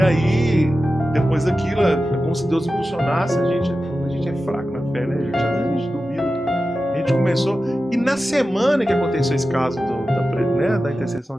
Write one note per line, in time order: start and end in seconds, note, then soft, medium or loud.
0.00 1.13 D#1 medium
0.00 1.13 D#2 medium
0.00 1.13 C#5 medium
0.00 0.98 F5 medium
0.00 1.13 C#6 medium
0.23 1.14 A#2 medium
0.53 1.15 D#3 medium
0.83 0.99 G5 medium
1.00 1.15 F5 medium
1.16 1.79 C2 medium
1.16 1.47 E5 medium
1.49 1.80 G2 soft
1.49 1.76 F5 medium
1.78 3.55 F2 soft
1.78 2.66 G#4 medium
1.78 2.35 F5 medium
2.11 2.99 C3 soft
2.41 3.28 F3 soft
2.68 3.57 G#3 soft
2.68 3.00 G5 medium
2.99 3.58 C3 soft
2.99 3.30 F5 medium
3.29 3.58 F3 soft
3.29 4.44 F4 soft
3.29 4.43 C#5 medium
3.60 5.32 F2 medium
3.90 4.75 C#3 soft
4.19 5.05 F3 soft
4.47 5.33 G#3 soft
4.77 5.34 C#3 soft
5.07 5.35 F3 soft
5.34 7.03 A#2 soft
5.34 6.17 C#5 medium
5.34 6.22 F5 medium
5.65 6.49 F3 soft
5.94 6.78 C#4 soft
6.18 7.04 F4 soft
6.18 6.49 E5 medium
6.47 7.05 F3 soft
6.47 6.77 F5 medium
6.76 7.06 C#4 soft
6.76 7.03 C#5 medium
7.05 8.84 C3 medium
7.05 8.53 C5 medium
7.09 8.55 E4 medium
7.37 7.97 G3 soft
7.67 8.28 C4 soft
7.98 8.58 G3 soft
8.30 8.87 C4 soft
8.59 8.87 G3 soft
8.87 10.64 F2 soft
8.87 9.75 G#4 medium
8.87 9.44 F5 medium
9.19 10.08 C3 soft
9.50 10.38 F3 soft
9.77 10.65 G#3 soft
9.77 10.08 G5 medium
10.08 10.66 C3 soft
10.08 10.38 F5 medium
10.36 10.67 F3 soft
10.36 11.18 F4 soft
10.36 11.18 C#5 medium
10.68 11.18 A#2 medium
10.97 11.18 F3 soft